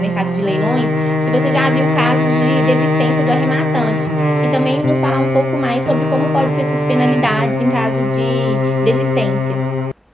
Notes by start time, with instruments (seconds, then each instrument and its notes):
Already playing: duduk C3, cello F3
0.38 cello F3
0.45 cello D#3
4.07 cello D#3
4.19 cello D3
4.84 cello C3
5.86 cello D#3
6.47 cello D3
7.26 cello C#3
7.45 cello C3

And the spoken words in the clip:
mercado de leilões, se você já viu casos de desistência do arrematante. E também nos falar um pouco mais sobre como pode ser essas penalidades em caso de desistência.